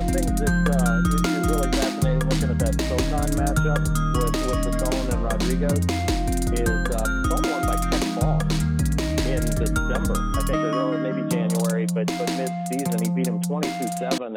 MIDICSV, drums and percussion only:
0, 0, Header, 1, 2, 480
1, 0, Start_track
1, 0, Tempo, 387097
1, 580, Time_signature, 4, 2, 24, 8
1, 17583, End_track
2, 0, Start_track
2, 0, Title_t, "Drums"
2, 100, Note_on_c, 9, 42, 49
2, 160, Note_off_c, 9, 42, 0
2, 160, Note_on_c, 9, 42, 63
2, 221, Note_off_c, 9, 42, 0
2, 221, Note_on_c, 9, 42, 72
2, 281, Note_off_c, 9, 42, 0
2, 281, Note_on_c, 9, 42, 80
2, 341, Note_off_c, 9, 42, 0
2, 341, Note_on_c, 9, 42, 51
2, 461, Note_off_c, 9, 42, 0
2, 461, Note_on_c, 9, 42, 87
2, 581, Note_off_c, 9, 42, 0
2, 581, Note_on_c, 9, 42, 87
2, 705, Note_off_c, 9, 42, 0
2, 820, Note_on_c, 9, 37, 97
2, 821, Note_on_c, 9, 42, 49
2, 899, Note_off_c, 9, 42, 0
2, 899, Note_on_c, 9, 42, 66
2, 944, Note_off_c, 9, 37, 0
2, 980, Note_off_c, 9, 42, 0
2, 980, Note_on_c, 9, 42, 79
2, 1064, Note_off_c, 9, 42, 0
2, 1064, Note_on_c, 9, 42, 92
2, 1188, Note_off_c, 9, 42, 0
2, 1300, Note_on_c, 9, 42, 45
2, 1380, Note_off_c, 9, 42, 0
2, 1380, Note_on_c, 9, 42, 62
2, 1460, Note_off_c, 9, 42, 0
2, 1460, Note_on_c, 9, 42, 72
2, 1540, Note_on_c, 9, 38, 108
2, 1542, Note_off_c, 9, 42, 0
2, 1542, Note_on_c, 9, 42, 75
2, 1664, Note_off_c, 9, 38, 0
2, 1666, Note_off_c, 9, 42, 0
2, 1779, Note_on_c, 9, 42, 62
2, 1840, Note_off_c, 9, 42, 0
2, 1840, Note_on_c, 9, 42, 59
2, 1900, Note_off_c, 9, 42, 0
2, 1900, Note_on_c, 9, 42, 59
2, 1960, Note_off_c, 9, 42, 0
2, 1960, Note_on_c, 9, 42, 61
2, 2020, Note_off_c, 9, 42, 0
2, 2020, Note_on_c, 9, 42, 78
2, 2141, Note_on_c, 9, 38, 74
2, 2144, Note_off_c, 9, 42, 0
2, 2258, Note_on_c, 9, 42, 89
2, 2259, Note_off_c, 9, 38, 0
2, 2259, Note_on_c, 9, 38, 112
2, 2382, Note_off_c, 9, 42, 0
2, 2383, Note_off_c, 9, 38, 0
2, 2500, Note_on_c, 9, 42, 84
2, 2624, Note_off_c, 9, 42, 0
2, 2738, Note_on_c, 9, 42, 85
2, 2739, Note_on_c, 9, 37, 98
2, 2861, Note_on_c, 9, 38, 65
2, 2862, Note_off_c, 9, 42, 0
2, 2863, Note_off_c, 9, 37, 0
2, 2985, Note_off_c, 9, 38, 0
2, 2985, Note_on_c, 9, 42, 84
2, 3109, Note_off_c, 9, 42, 0
2, 3220, Note_on_c, 9, 42, 72
2, 3300, Note_off_c, 9, 42, 0
2, 3300, Note_on_c, 9, 42, 60
2, 3380, Note_off_c, 9, 42, 0
2, 3380, Note_on_c, 9, 42, 42
2, 3460, Note_on_c, 9, 38, 107
2, 3462, Note_off_c, 9, 42, 0
2, 3462, Note_on_c, 9, 42, 75
2, 3584, Note_off_c, 9, 38, 0
2, 3586, Note_off_c, 9, 42, 0
2, 3700, Note_on_c, 9, 42, 78
2, 3701, Note_on_c, 9, 38, 101
2, 3824, Note_off_c, 9, 42, 0
2, 3825, Note_off_c, 9, 38, 0
2, 3939, Note_on_c, 9, 42, 47
2, 3999, Note_off_c, 9, 42, 0
2, 3999, Note_on_c, 9, 42, 62
2, 4059, Note_off_c, 9, 42, 0
2, 4059, Note_on_c, 9, 42, 72
2, 4119, Note_off_c, 9, 42, 0
2, 4119, Note_on_c, 9, 42, 79
2, 4180, Note_off_c, 9, 42, 0
2, 4180, Note_on_c, 9, 42, 51
2, 4300, Note_off_c, 9, 42, 0
2, 4300, Note_on_c, 9, 42, 85
2, 4420, Note_off_c, 9, 42, 0
2, 4420, Note_on_c, 9, 42, 87
2, 4544, Note_off_c, 9, 42, 0
2, 4660, Note_on_c, 9, 37, 99
2, 4661, Note_on_c, 9, 42, 49
2, 4779, Note_off_c, 9, 42, 0
2, 4779, Note_on_c, 9, 42, 81
2, 4784, Note_off_c, 9, 37, 0
2, 4903, Note_off_c, 9, 42, 0
2, 4904, Note_on_c, 9, 42, 91
2, 5028, Note_off_c, 9, 42, 0
2, 5139, Note_on_c, 9, 42, 45
2, 5220, Note_off_c, 9, 42, 0
2, 5220, Note_on_c, 9, 42, 60
2, 5299, Note_off_c, 9, 42, 0
2, 5299, Note_on_c, 9, 42, 74
2, 5379, Note_off_c, 9, 42, 0
2, 5379, Note_on_c, 9, 38, 108
2, 5379, Note_on_c, 9, 42, 65
2, 5440, Note_off_c, 9, 42, 0
2, 5440, Note_on_c, 9, 42, 65
2, 5500, Note_off_c, 9, 42, 0
2, 5500, Note_on_c, 9, 42, 61
2, 5503, Note_off_c, 9, 38, 0
2, 5560, Note_off_c, 9, 42, 0
2, 5560, Note_on_c, 9, 42, 63
2, 5619, Note_off_c, 9, 42, 0
2, 5619, Note_on_c, 9, 42, 44
2, 5739, Note_off_c, 9, 42, 0
2, 5739, Note_on_c, 9, 42, 74
2, 5859, Note_off_c, 9, 42, 0
2, 5859, Note_on_c, 9, 42, 50
2, 5939, Note_off_c, 9, 42, 0
2, 5939, Note_on_c, 9, 42, 66
2, 6019, Note_off_c, 9, 42, 0
2, 6019, Note_on_c, 9, 42, 80
2, 6097, Note_off_c, 9, 42, 0
2, 6097, Note_on_c, 9, 42, 93
2, 6098, Note_on_c, 9, 38, 113
2, 6221, Note_off_c, 9, 42, 0
2, 6222, Note_off_c, 9, 38, 0
2, 6339, Note_on_c, 9, 42, 82
2, 6463, Note_off_c, 9, 42, 0
2, 6577, Note_on_c, 9, 42, 86
2, 6578, Note_on_c, 9, 37, 95
2, 6700, Note_on_c, 9, 38, 65
2, 6701, Note_off_c, 9, 42, 0
2, 6702, Note_off_c, 9, 37, 0
2, 6823, Note_on_c, 9, 42, 86
2, 6824, Note_off_c, 9, 38, 0
2, 6947, Note_off_c, 9, 42, 0
2, 7059, Note_on_c, 9, 42, 73
2, 7140, Note_off_c, 9, 42, 0
2, 7140, Note_on_c, 9, 42, 58
2, 7220, Note_off_c, 9, 42, 0
2, 7220, Note_on_c, 9, 42, 43
2, 7300, Note_on_c, 9, 38, 112
2, 7302, Note_off_c, 9, 42, 0
2, 7302, Note_on_c, 9, 42, 74
2, 7424, Note_off_c, 9, 38, 0
2, 7426, Note_off_c, 9, 42, 0
2, 7539, Note_on_c, 9, 42, 76
2, 7540, Note_on_c, 9, 38, 96
2, 7663, Note_off_c, 9, 42, 0
2, 7664, Note_off_c, 9, 38, 0
2, 7780, Note_on_c, 9, 42, 49
2, 7841, Note_off_c, 9, 42, 0
2, 7841, Note_on_c, 9, 42, 60
2, 7901, Note_off_c, 9, 42, 0
2, 7901, Note_on_c, 9, 42, 71
2, 7960, Note_off_c, 9, 42, 0
2, 7960, Note_on_c, 9, 42, 81
2, 8021, Note_off_c, 9, 42, 0
2, 8021, Note_on_c, 9, 42, 52
2, 8140, Note_off_c, 9, 42, 0
2, 8140, Note_on_c, 9, 42, 83
2, 8260, Note_off_c, 9, 42, 0
2, 8260, Note_on_c, 9, 42, 85
2, 8384, Note_off_c, 9, 42, 0
2, 8500, Note_on_c, 9, 37, 96
2, 8500, Note_on_c, 9, 42, 50
2, 8580, Note_off_c, 9, 42, 0
2, 8580, Note_on_c, 9, 42, 66
2, 8624, Note_off_c, 9, 37, 0
2, 8660, Note_off_c, 9, 42, 0
2, 8660, Note_on_c, 9, 42, 80
2, 8744, Note_off_c, 9, 42, 0
2, 8744, Note_on_c, 9, 42, 92
2, 8868, Note_off_c, 9, 42, 0
2, 8981, Note_on_c, 9, 42, 45
2, 9061, Note_off_c, 9, 42, 0
2, 9061, Note_on_c, 9, 42, 59
2, 9141, Note_off_c, 9, 42, 0
2, 9141, Note_on_c, 9, 42, 73
2, 9222, Note_on_c, 9, 38, 112
2, 9224, Note_off_c, 9, 42, 0
2, 9224, Note_on_c, 9, 42, 75
2, 9346, Note_off_c, 9, 38, 0
2, 9348, Note_off_c, 9, 42, 0
2, 9461, Note_on_c, 9, 42, 61
2, 9520, Note_off_c, 9, 42, 0
2, 9520, Note_on_c, 9, 42, 59
2, 9581, Note_off_c, 9, 42, 0
2, 9581, Note_on_c, 9, 42, 62
2, 9640, Note_off_c, 9, 42, 0
2, 9640, Note_on_c, 9, 42, 61
2, 9700, Note_off_c, 9, 42, 0
2, 9700, Note_on_c, 9, 42, 78
2, 9821, Note_on_c, 9, 38, 73
2, 9824, Note_off_c, 9, 42, 0
2, 9939, Note_on_c, 9, 42, 89
2, 9940, Note_off_c, 9, 38, 0
2, 9940, Note_on_c, 9, 38, 112
2, 10063, Note_off_c, 9, 42, 0
2, 10064, Note_off_c, 9, 38, 0
2, 10180, Note_on_c, 9, 42, 86
2, 10304, Note_off_c, 9, 42, 0
2, 10419, Note_on_c, 9, 42, 84
2, 10420, Note_on_c, 9, 37, 99
2, 10541, Note_on_c, 9, 38, 67
2, 10543, Note_off_c, 9, 42, 0
2, 10544, Note_off_c, 9, 37, 0
2, 10664, Note_on_c, 9, 42, 84
2, 10665, Note_off_c, 9, 38, 0
2, 10788, Note_off_c, 9, 42, 0
2, 10900, Note_on_c, 9, 42, 74
2, 10980, Note_off_c, 9, 42, 0
2, 10980, Note_on_c, 9, 42, 58
2, 11061, Note_off_c, 9, 42, 0
2, 11061, Note_on_c, 9, 42, 43
2, 11140, Note_on_c, 9, 38, 109
2, 11142, Note_off_c, 9, 42, 0
2, 11142, Note_on_c, 9, 42, 78
2, 11264, Note_off_c, 9, 38, 0
2, 11266, Note_off_c, 9, 42, 0
2, 11380, Note_on_c, 9, 42, 79
2, 11381, Note_on_c, 9, 38, 100
2, 11504, Note_off_c, 9, 42, 0
2, 11505, Note_off_c, 9, 38, 0
2, 11621, Note_on_c, 9, 42, 49
2, 11680, Note_off_c, 9, 42, 0
2, 11680, Note_on_c, 9, 42, 61
2, 11740, Note_off_c, 9, 42, 0
2, 11740, Note_on_c, 9, 42, 69
2, 11801, Note_off_c, 9, 42, 0
2, 11801, Note_on_c, 9, 42, 83
2, 11860, Note_off_c, 9, 42, 0
2, 11860, Note_on_c, 9, 42, 51
2, 11981, Note_off_c, 9, 42, 0
2, 11981, Note_on_c, 9, 42, 86
2, 12101, Note_off_c, 9, 42, 0
2, 12101, Note_on_c, 9, 42, 85
2, 12225, Note_off_c, 9, 42, 0
2, 12340, Note_on_c, 9, 37, 97
2, 12341, Note_on_c, 9, 42, 50
2, 12460, Note_off_c, 9, 42, 0
2, 12460, Note_on_c, 9, 42, 79
2, 12464, Note_off_c, 9, 37, 0
2, 12584, Note_off_c, 9, 42, 0
2, 12584, Note_on_c, 9, 42, 91
2, 12708, Note_off_c, 9, 42, 0
2, 12820, Note_on_c, 9, 42, 45
2, 12900, Note_off_c, 9, 42, 0
2, 12900, Note_on_c, 9, 42, 59
2, 12980, Note_off_c, 9, 42, 0
2, 12980, Note_on_c, 9, 42, 76
2, 13104, Note_off_c, 9, 42, 0
2, 14020, Note_on_c, 9, 42, 82
2, 14144, Note_off_c, 9, 42, 0
2, 14260, Note_on_c, 9, 42, 66
2, 14320, Note_off_c, 9, 42, 0
2, 14320, Note_on_c, 9, 42, 64
2, 14379, Note_off_c, 9, 42, 0
2, 14379, Note_on_c, 9, 42, 64
2, 14439, Note_off_c, 9, 42, 0
2, 14439, Note_on_c, 9, 42, 64
2, 14503, Note_off_c, 9, 42, 0
2, 14503, Note_on_c, 9, 42, 83
2, 14627, Note_off_c, 9, 42, 0
2, 14738, Note_on_c, 9, 42, 77
2, 14862, Note_off_c, 9, 42, 0
2, 14980, Note_on_c, 9, 38, 108
2, 14981, Note_on_c, 9, 42, 80
2, 15104, Note_off_c, 9, 38, 0
2, 15105, Note_off_c, 9, 42, 0
2, 15219, Note_on_c, 9, 42, 76
2, 15220, Note_on_c, 9, 38, 98
2, 15343, Note_off_c, 9, 42, 0
2, 15344, Note_off_c, 9, 38, 0
2, 15459, Note_on_c, 9, 42, 81
2, 15583, Note_off_c, 9, 42, 0
2, 15700, Note_on_c, 9, 42, 51
2, 15780, Note_off_c, 9, 42, 0
2, 15780, Note_on_c, 9, 42, 54
2, 15859, Note_off_c, 9, 42, 0
2, 15859, Note_on_c, 9, 42, 65
2, 15940, Note_off_c, 9, 42, 0
2, 15940, Note_on_c, 9, 42, 72
2, 16019, Note_off_c, 9, 42, 0
2, 16019, Note_on_c, 9, 42, 76
2, 16100, Note_off_c, 9, 42, 0
2, 16100, Note_on_c, 9, 42, 81
2, 16178, Note_off_c, 9, 42, 0
2, 16178, Note_on_c, 9, 42, 81
2, 16302, Note_off_c, 9, 42, 0
2, 16424, Note_on_c, 9, 42, 81
2, 16548, Note_off_c, 9, 42, 0
2, 16660, Note_on_c, 9, 42, 77
2, 16784, Note_off_c, 9, 42, 0
2, 16901, Note_on_c, 9, 38, 107
2, 16903, Note_on_c, 9, 42, 80
2, 17025, Note_off_c, 9, 38, 0
2, 17027, Note_off_c, 9, 42, 0
2, 17140, Note_on_c, 9, 42, 60
2, 17199, Note_off_c, 9, 42, 0
2, 17199, Note_on_c, 9, 42, 59
2, 17259, Note_off_c, 9, 42, 0
2, 17259, Note_on_c, 9, 42, 59
2, 17319, Note_off_c, 9, 42, 0
2, 17319, Note_on_c, 9, 42, 59
2, 17443, Note_off_c, 9, 42, 0
2, 17500, Note_on_c, 9, 38, 71
2, 17583, Note_off_c, 9, 38, 0
2, 17583, End_track
0, 0, End_of_file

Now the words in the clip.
of the things that uh, is really fascinating looking at that SoCon matchup with with Passon and Rodriguez is uh, Passon won by Tech Fall in December, I think, or, or maybe January, but but mid season he beat him twenty two seven,